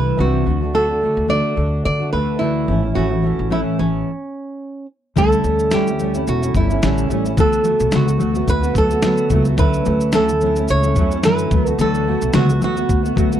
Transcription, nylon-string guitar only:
Already playing: B4
0.20 F#4
0.75 A4
1.30 D5
1.85 D5
2.13 B4
2.39 E4
2.95 F#4
3.52 E4
3.79 C#4
5.18 A4
5.74 G4
6.29 F#4
6.56 E4
7.40 A4
7.96 F#4
8.49 B4
8.78 A4
9.59 B4
10.15 A4
10.70 C#5
11.25 B4
11.69 A4
11.81 A4
12.35 F#4
12.64 F#4

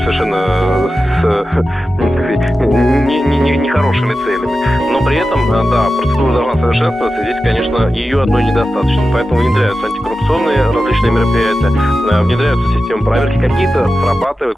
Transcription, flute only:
Already playing: F#5
2.72 G#5
3.06 A#5
3.76 B5
4.05 C6
4.11 C#6
4.46 A#5
5.16 B5
5.51 C#6
6.14 A5
6.21 A#5
6.56 F#5
8.29 G#5
8.64 A#5
9.33 C6
9.68 C#6
10.04 A#5
10.73 C6
11.08 C#6
11.78 D#6
12.12 C#6
13.16 F5
13.51 G#5
13.87 C#6
14.21 A#5

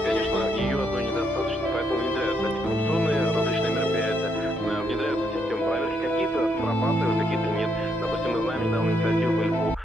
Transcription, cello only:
Already playing: A4
0.58 G4
1.10 F4
1.63 E4
2.15 G4
2.66 A4
3.63 C4
4.61 E4
5.09 D4
5.58 E4
6.55 C4
7.04 F4
7.54 E4
8.05 D4
8.53 E4
9.51 C4

